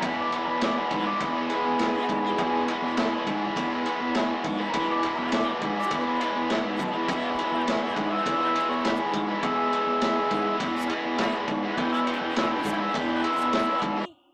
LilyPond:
<<
  \new Staff \with { instrumentName = "Transistor combo organ" } { \time 4/4 \key e \major \tempo 4 = 102 b'16 d''16 b'16 <ais' b'>16 d''16 b'16 b'16 d''16 b'8 <b gis'>4.~ | <b gis'>8 r2. r8 | <ais' b'>16 d''16 b'16 <ais' b'>16 d''16 b'16 b'16 d''16 b'8 b'4.~ | b'8 r4 fis''16 <dis'' e''>4 cis''16 b'16 gis'8 b'16 |
<gis e'>2 r2 | <fis'' g''>16 e''16 g''16 <fis'' g''>16 e''16 g''16 g''16 e''16 g''8 e''4 r8 | }
  \new Staff \with { instrumentName = "Overdriven electric guitar" } { \clef bass \time 4/4 \key e \major <e, b, e gis b gis'>8 <e gis b gis'>8 <e, b, e gis b gis'>16 <e gis b gis'>16 <e gis b gis'>16 <e gis b gis'>8 <e gis b gis'>16 <e gis b gis'>8 <e, b, e gis b gis'>16 <e gis b gis'>8 <e gis b gis'>16 | <e, b, e gis b gis'>8 <e gis b gis'>8 <e, b, e gis b gis'>16 <e gis b gis'>16 <e gis b gis'>16 <e gis b gis'>8 <e gis b gis'>16 <e gis b gis'>8 <e, b, e gis b gis'>16 <e gis b gis'>8 <e gis b gis'>16 | <e, b, e gis b gis'>8 <e gis b gis'>8 <e, b, e gis b gis'>16 <e gis b gis'>16 <e gis b gis'>16 <e gis b gis'>8 <e gis b gis'>16 <e gis b gis'>8 <e, b, e gis b gis'>16 <e gis b gis'>8 <e gis b gis'>16 | <e, b, e gis b gis'>8 <e gis b gis'>8 <e, b, e gis b gis'>16 <e gis b gis'>16 <e gis b gis'>16 <e gis b gis'>8 <e gis b gis'>16 <e gis b gis'>8 <e, b, e gis b gis'>16 <e gis b gis'>8 <e gis b gis'>16 |
<e, b, e gis b gis'>8 <e gis b gis'>8 <e, b, e gis b gis'>16 <e gis b gis'>16 <e gis b gis'>16 <e gis b gis'>8 <e gis b gis'>16 <e gis b gis'>8 <e, b, e gis b gis'>16 <e gis b gis'>8 <e gis b gis'>16 | <e, b, e gis b gis'>8 <e gis b gis'>8 <e, b, e gis b gis'>16 <e gis b gis'>16 <e gis b gis'>16 <e gis b gis'>8 <e gis b gis'>16 <e gis b gis'>8 <e, b, e gis b gis'>16 <e gis b gis'>8 <e gis b gis'>16 | }
  \new Staff \with { instrumentName = "Picked electric bass" } { \clef bass \time 4/4 \key e \major e,8 r16 e,8 r16 gis,16 r16 e,8 r16 e,8 r16 gis,16 r16 | e,8 r16 e,8 r16 gis,16 r16 e,8 r16 e,8 r16 gis,16 r16 | e,8 r16 e,8 r16 gis,16 r16 e,8 r16 e,8 gis,16 fis,16 e,16 | e,8 r16 e,8 r16 gis,16 r16 e,8 r16 e,8 r16 gis,16 r16 |
e,8 r16 e,8 r16 gis,16 r16 e,8 r16 e,8 r16 gis,16 r16 | e,8 r16 e,8 r16 gis,16 r16 e,8 r16 e,8 r16 gis,16 r16 | }
  \new DrumStaff \with { instrumentName = "Drums" } \drummode { \time 4/4 <bd cymr>8 cymr8 <cymr sn>8 <bd cymr>8 <bd cymr>8 cymr8 <cymr sn>8 <bd cymr>8 | <bd cymr>8 cymr8 <cymr sn>8 <bd cymr>8 <bd cymr>8 cymr8 <cymr sn>8 <bd cymr>8 | <bd cymr>8 cymr8 <cymr sn>8 <bd cymr>8 <bd cymr>8 cymr8 <cymr sn>8 <bd cymr>8 | <bd cymr>8 cymr8 <cymr sn>8 <bd cymr>8 <bd cymr>8 cymr8 <cymr sn>8 <bd cymr>8 |
<bd cymr>8 cymr8 <cymr sn>8 <bd cymr>8 <bd cymr>8 cymr8 <cymr sn>8 <bd cymr>8 | <bd cymr>8 cymr8 <cymr sn>8 <bd cymr>8 <bd cymr>8 cymr8 <cymr sn>8 <bd cymr>8 | }
>>